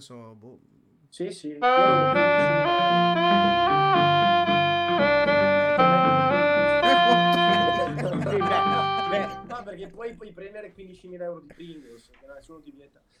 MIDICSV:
0, 0, Header, 1, 4, 480
1, 0, Start_track
1, 0, Key_signature, -2, "minor"
1, 0, Tempo, 523560
1, 1713, Time_signature, 4, 2, 24, 8
1, 9333, End_track
2, 0, Start_track
2, 0, Title_t, "Tenor saxophone"
2, 0, Program_c, 0, 66
2, 1490, Note_on_c, 0, 60, 93
2, 1928, Note_off_c, 0, 60, 0
2, 1966, Note_on_c, 0, 62, 87
2, 2429, Note_on_c, 0, 65, 93
2, 2442, Note_off_c, 0, 62, 0
2, 2883, Note_off_c, 0, 65, 0
2, 2888, Note_on_c, 0, 65, 88
2, 3369, Note_on_c, 0, 67, 100
2, 3382, Note_off_c, 0, 65, 0
2, 3615, Note_on_c, 0, 65, 106
2, 3629, Note_off_c, 0, 67, 0
2, 4078, Note_off_c, 0, 65, 0
2, 4083, Note_on_c, 0, 65, 81
2, 4570, Note_on_c, 0, 62, 90
2, 4584, Note_off_c, 0, 65, 0
2, 4820, Note_off_c, 0, 62, 0
2, 4826, Note_on_c, 0, 62, 87
2, 5274, Note_off_c, 0, 62, 0
2, 5300, Note_on_c, 0, 60, 86
2, 5783, Note_on_c, 0, 62, 89
2, 5797, Note_off_c, 0, 60, 0
2, 6250, Note_off_c, 0, 62, 0
2, 6255, Note_on_c, 0, 65, 94
2, 6708, Note_off_c, 0, 65, 0
2, 6744, Note_on_c, 0, 65, 79
2, 7193, Note_off_c, 0, 65, 0
2, 7710, Note_on_c, 0, 67, 106
2, 8634, Note_off_c, 0, 67, 0
2, 9333, End_track
3, 0, Start_track
3, 0, Title_t, "Clean electric guitar"
3, 0, Program_c, 1, 27
3, 1716, Note_on_c, 1, 50, 80
3, 1902, Note_off_c, 1, 50, 0
3, 1952, Note_on_c, 1, 53, 66
3, 2139, Note_off_c, 1, 53, 0
3, 2196, Note_on_c, 1, 50, 71
3, 2381, Note_off_c, 1, 50, 0
3, 2554, Note_on_c, 1, 53, 60
3, 2742, Note_off_c, 1, 53, 0
3, 3036, Note_on_c, 1, 55, 66
3, 3223, Note_off_c, 1, 55, 0
3, 3392, Note_on_c, 1, 50, 75
3, 3579, Note_off_c, 1, 50, 0
3, 3631, Note_on_c, 1, 50, 80
3, 3818, Note_off_c, 1, 50, 0
3, 3874, Note_on_c, 1, 53, 62
3, 4060, Note_off_c, 1, 53, 0
3, 4113, Note_on_c, 1, 50, 70
3, 4299, Note_off_c, 1, 50, 0
3, 4477, Note_on_c, 1, 53, 68
3, 4662, Note_off_c, 1, 53, 0
3, 4958, Note_on_c, 1, 55, 72
3, 5143, Note_off_c, 1, 55, 0
3, 5311, Note_on_c, 1, 50, 68
3, 5497, Note_off_c, 1, 50, 0
3, 5546, Note_on_c, 1, 50, 84
3, 5734, Note_off_c, 1, 50, 0
3, 5780, Note_on_c, 1, 53, 66
3, 5970, Note_off_c, 1, 53, 0
3, 6391, Note_on_c, 1, 53, 68
3, 6578, Note_off_c, 1, 53, 0
3, 6867, Note_on_c, 1, 55, 69
3, 7056, Note_off_c, 1, 55, 0
3, 7215, Note_on_c, 1, 50, 71
3, 7408, Note_off_c, 1, 50, 0
3, 7457, Note_on_c, 1, 50, 83
3, 7649, Note_off_c, 1, 50, 0
3, 7703, Note_on_c, 1, 53, 64
3, 7892, Note_off_c, 1, 53, 0
3, 7944, Note_on_c, 1, 50, 75
3, 8133, Note_off_c, 1, 50, 0
3, 8309, Note_on_c, 1, 53, 65
3, 8498, Note_off_c, 1, 53, 0
3, 8790, Note_on_c, 1, 55, 69
3, 8979, Note_off_c, 1, 55, 0
3, 9144, Note_on_c, 1, 50, 68
3, 9333, Note_off_c, 1, 50, 0
3, 9333, End_track
4, 0, Start_track
4, 0, Title_t, "Double bass"
4, 0, Program_c, 2, 43
4, 1705, Note_on_c, 2, 31, 88
4, 1928, Note_off_c, 2, 31, 0
4, 1940, Note_on_c, 2, 43, 76
4, 2165, Note_off_c, 2, 43, 0
4, 2183, Note_on_c, 2, 36, 74
4, 2406, Note_off_c, 2, 36, 0
4, 2659, Note_on_c, 2, 34, 83
4, 2997, Note_off_c, 2, 34, 0
4, 3029, Note_on_c, 2, 43, 86
4, 3139, Note_off_c, 2, 43, 0
4, 3152, Note_on_c, 2, 36, 88
4, 3371, Note_off_c, 2, 36, 0
4, 3629, Note_on_c, 2, 31, 96
4, 3861, Note_off_c, 2, 31, 0
4, 3866, Note_on_c, 2, 43, 81
4, 4088, Note_off_c, 2, 43, 0
4, 4101, Note_on_c, 2, 43, 93
4, 4549, Note_off_c, 2, 43, 0
4, 4578, Note_on_c, 2, 36, 96
4, 4803, Note_off_c, 2, 36, 0
4, 4823, Note_on_c, 2, 31, 84
4, 5294, Note_off_c, 2, 31, 0
4, 5299, Note_on_c, 2, 34, 94
4, 5417, Note_off_c, 2, 34, 0
4, 5540, Note_on_c, 2, 31, 90
4, 5763, Note_off_c, 2, 31, 0
4, 5786, Note_on_c, 2, 43, 78
4, 6006, Note_off_c, 2, 43, 0
4, 6022, Note_on_c, 2, 36, 84
4, 6244, Note_off_c, 2, 36, 0
4, 6503, Note_on_c, 2, 34, 88
4, 6838, Note_off_c, 2, 34, 0
4, 6853, Note_on_c, 2, 43, 84
4, 6968, Note_off_c, 2, 43, 0
4, 6972, Note_on_c, 2, 36, 86
4, 7199, Note_off_c, 2, 36, 0
4, 7461, Note_on_c, 2, 31, 90
4, 7695, Note_off_c, 2, 31, 0
4, 7701, Note_on_c, 2, 43, 75
4, 7924, Note_off_c, 2, 43, 0
4, 7936, Note_on_c, 2, 43, 90
4, 8386, Note_off_c, 2, 43, 0
4, 8414, Note_on_c, 2, 36, 96
4, 8641, Note_off_c, 2, 36, 0
4, 8656, Note_on_c, 2, 31, 89
4, 9138, Note_off_c, 2, 31, 0
4, 9144, Note_on_c, 2, 34, 84
4, 9260, Note_off_c, 2, 34, 0
4, 9333, End_track
0, 0, End_of_file